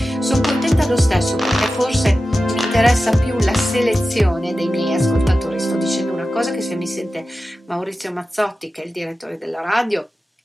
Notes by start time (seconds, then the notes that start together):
Already playing: A3 C4 E4 B4
0.34 low conga, shaker
0.46 clap, shaker
0.67 shaker
0.72 kick, low conga
0.81 shaker
0.98 kick, shaker
1.14 low conga
1.27 shaker
1.41 clap
1.43 clap
1.46 clap
1.49 clap
1.52 clap, low conga, shaker
1.56 clap
1.60 clap
1.64 clap
1.80 shaker
1.94 low conga, shaker
2.06 A3 F4 C5, kick, shaker
2.33 low conga, shaker
2.49 shaker
2.60 clap, shaker
2.75 low conga
2.86 kick, shaker
3.03 shaker
3.13 kick, low conga, shaker
3.40 kick, shaker
3.56 clap, low conga, shaker
3.69 shaker
3.94 low conga, shaker
4.10 shaker
4.20 G3 C4 E4 C5, kick
5.00 mid tom
5.15 floor tom
5.27 kick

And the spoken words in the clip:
sono contenta lo stesso perché forse mi interessa più la selezione dei miei ascoltatori. Sto dicendo una cosa che se mi sente Maurizio Mazzotti, che è il direttore della radio,